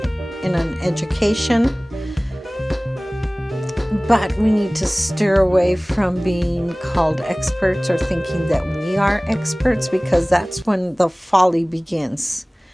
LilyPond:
<<
  \new Staff \with { instrumentName = "Alto saxophone" } { \time 4/4 \key c \dorian \tempo 4 = 113 bes'4. a'8 bes'4. r8 | r8 c''4 g'4 a'4. | bes'2 r2 | r8 c''4 ees''8 c''8 c''4. |
d''4. bes'8 c''4. r8 | }
  \new Staff \with { instrumentName = "Clean electric guitar" } { \time 4/4 \key c \dorian r16 <ees' g' d''>16 <ees' g' d''>16 r8. <ees' g' d''>8 r16 <ees' g' d''>16 <ees' g' d''>16 r8. <ees' g' d''>8 | r16 <g' bes' ees''>16 <g' bes' ees''>16 r8. <g' bes' ees''>8 r8 <g' bes' ees''>16 <g' bes' ees''>16 r16 <g' bes' ees''>16 <g' bes' ees''>8 | r16 <ees' g' d''>16 <ees' g' d''>16 r8. <ees' g' d''>8 r16 <ees' g' d''>16 <ees' g' d''>16 r8. <ees' g' d''>8 | r16 <g' bes' ees''>16 <g' bes' ees''>16 r8. <g' bes' ees''>8 r8 <g' bes' ees''>16 <g' bes' ees''>16 r16 <g' bes' ees''>16 <g' bes' ees''>8 |
r16 <g' bes' d''>16 <g' bes' d''>16 r8. <g' bes' d''>8 r16 <g' bes' ees''>16 <g' bes' ees''>16 r8. <g' bes' ees''>8 | }
  \new Staff \with { instrumentName = "Fingered electric bass" } { \clef bass \time 4/4 \key c \dorian ees,8 r16 ees16 r16 ees,16 ees8 ees,8 ees,8 c,8 bes,,8 | c,8 r16 c,16 r16 c16 r16 c,16 r16 c,16 c8 c,8 d,8 | ees,8 r16 ees16 r16 ees,16 ees8 ees,8 ees,8 c,8 bes,,8 | c,8 r16 c,16 r16 c16 r16 c,16 r16 c,16 c8 c,8 d,8 |
ees,8 r16 ees16 r16 ees,16 ees8 c,16 c16 r16 c16 c,16 ees,16 r16 bes,,16 | }
  \new DrumStaff \with { instrumentName = "Drums" } \drummode { \time 4/4 <hh bd>8 hho8 <hh bd sn>8 hho8 <hh bd>8 hho8 <hh bd sn>8 hho8 | <hh bd>8 hho8 <hh bd sn>8 hho8 <hh bd>8 hho8 <hh bd sn>8 hho8 | <hh bd>8 hho8 <hh bd sn>8 hho8 <hh bd>8 hho8 <hh bd sn>8 hho8 | <hh bd>8 hho8 <hh bd sn>8 hho8 <hh bd>8 hho8 <hh bd sn>8 hho8 |
<hh bd>8 hho8 <hh bd sn>8 hho8 <hh bd>8 hho8 <hh bd sn>8 hho8 | }
>>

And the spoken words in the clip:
in an education. But we need to steer away from being called experts or thinking that we are experts because that's when the folly begins.